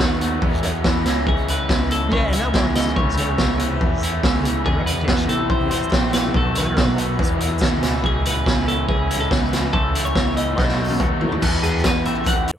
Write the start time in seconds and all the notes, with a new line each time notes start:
Already playing: B2 D#3 A3 B3 F#4 B4
0.00 D#2
0.19 A3 B3 F#4, closed hi-hat
0.41 E2 B2 E3 G#3 B3 E4, kick
0.62 E3 G#3 B3 E4, closed hi-hat
0.84 E2 B2 E3 G#3 B3 E4, kick, snare
1.04 C#2 C#3 E3 G#3 C#4 E4, snare, closed hi-hat
1.26 C#3 E3 G#3 C#4 E4 G#4, kick
1.48 B4, closed hi-hat
1.69 C#2, kick, snare
1.90 G#3 C#4 E4 A4, closed hi-hat
2.12 C#2 C#5, kick
2.32 G#3 C#4 E4 E5, closed hi-hat
2.52 C#2 C#3 E3 G#3 C#4 E4, kick, snare
2.75 G#3 C#4 E4 D#5, snare, closed hi-hat
2.96 C#2 C#3 E3 A3 C#4 E4 C#5, kick
3.17 C#5, closed hi-hat
3.38 C#2, kick, snare
3.59 A3 C#4 E4, closed hi-hat
3.81 E2, kick
4.02 A3 C#4 E4, closed hi-hat
4.21 C#2 C#3 E3 A3 C#4 E4, kick, snare
4.43 A3 C#4 E4, closed hi-hat
4.63 E2 B2 E3 G#3 B3 E4 G#4, kick
4.86 B4, closed hi-hat
5.08 E2, kick, snare
5.27 A1 A2 E3 A3 C4 E4 A4, closed hi-hat
5.50 C5, kick
5.69 A3 C4 E4 C5, closed hi-hat
5.89 A#1 A2 E3 A3 C4 E4, kick, snare
6.12 A3 C4 E4 B4, snare, closed hi-hat
6.33 B1 B2 D#3 A3 B3 F#4 A4, kick
6.55 B4, closed hi-hat
6.77 B1, kick, snare
6.97 A3 B3 F#4, closed hi-hat
7.18 E2 B2 E3 G#3 B3 E4, kick
7.38 E3 G#3 B3 E4, closed hi-hat
7.58 D#2 E2 B2 E3 G#3 B3 E4, kick, snare
7.80 C#3 E3 G#3 C#4 E4, snare, closed hi-hat
7.84 C#2
8.02 C#3 E3 G#3 C#4 E4 G#4, kick
8.25 B4, closed hi-hat
8.46 C#2, kick, snare
8.66 G#3 C#4 E4 A4, closed hi-hat
8.88 C#2 G#4, kick
9.08 G#3 C#4 E4, closed hi-hat
9.20 A4
9.29 C#2 C#3 E3 G#3 C#4 E4 B4, kick, snare
9.51 G#3 C#4 E4, snare, closed hi-hat
9.72 C#2 C#3 E3 A3 C#4 E4 A4, kick
9.95 closed hi-hat
10.05 C#5
10.15 C#2, kick, snare
10.36 A3 C#4 E4 D#5, closed hi-hat
10.55 B1 B2 F#3 A3 D#4 F#4, kick, snare
10.69 snare
10.76 A3 D#4 F#4
10.90 high tom
10.98 D#2 B2 F#3 A3 D#4 F#4, kick, mid tom
11.19 A3 D#4 F#4, floor tom
11.32 floor tom
11.41 E2 B2 E3 G#3 B3 E4, kick, crash
11.63 G#4, closed hi-hat
11.84 E2 B4, kick, snare, closed hi-hat
12.04 A1 A2 E3 A3 C4 E4 E5, closed hi-hat
12.26 F#5, kick, closed hi-hat
12.46 C4 E4, closed hi-hat